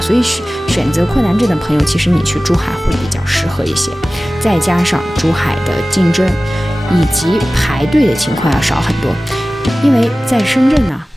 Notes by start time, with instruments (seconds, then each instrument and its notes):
Already playing: fingered electric bass E2, tonewheel organ B3 C#4 G4, grand piano E4 G4 B4 C#5, tenor saxophone A4
0.31 closed hi-hat
0.35 tenor saxophone G4
0.68 fingered electric bass A1, clean electric guitar A2 G3 C#4 E4, snare, closed hi-hat
0.73 tenor saxophone A4
1.09 tenor saxophone G4
1.43 closed hi-hat
1.47 tenor saxophone A4
1.80 fingered electric bass G1, tenor saxophone G4, kick, closed hi-hat
2.13 tenor saxophone F#4
2.22 tenor saxophone G4
2.54 kick, snare, closed hi-hat
2.61 tenor saxophone A4
2.91 fingered electric bass F#1, clean electric guitar A2 G3 C#4 E4, snare, closed hi-hat
3.35 tenor saxophone E4
3.66 closed hi-hat
3.72 tenor saxophone G4
4.02 fingered electric bass E1, clean electric guitar E3 B3 D4 G#4, tonewheel organ G#3 D#4 G#4, grand piano G#3 D5 F#5 B5, kick, closed hi-hat
4.10 tenor saxophone G#4
4.40 tonewheel organ G#3 D4 F#5
4.78 closed hi-hat
5.15 fingered electric bass F#1, clean electric guitar E3 B3 D4 G#4, harmonica C5, snare, closed hi-hat
5.90 closed hi-hat
6.28 fingered electric bass G#1, kick, closed hi-hat
6.87 harmonica C4 E4 G4
7.03 kick, snare, closed hi-hat
7.22 harmonica E4
7.40 fingered electric bass B1, clean electric guitar E3 B3 D4 G#4, snare, closed hi-hat
7.79 harmonica D4
8.15 closed hi-hat
8.23 tonewheel organ A3 B3
8.28 tonewheel organ C4 D4
8.34 tonewheel organ E4 F4
8.39 tonewheel organ G4 A4
8.46 tonewheel organ B4 C5
8.51 fingered electric bass A1, clean electric guitar A2 G3 C#4, tonewheel organ G#3 C4 D4 D5, grand piano E4 G4 B4 C#6, kick, crash
8.56 clean electric guitar E4
8.90 tonewheel organ C#3 G4 B4, ride
9.27 tenor saxophone G4, ride
9.65 fingered electric bass A2, clean electric guitar A2 G3 C#4 E4, tenor saxophone E4, snare, ride
10.03 tenor saxophone C4, ride
10.39 ride
10.77 fingered electric bass G2, kick, ride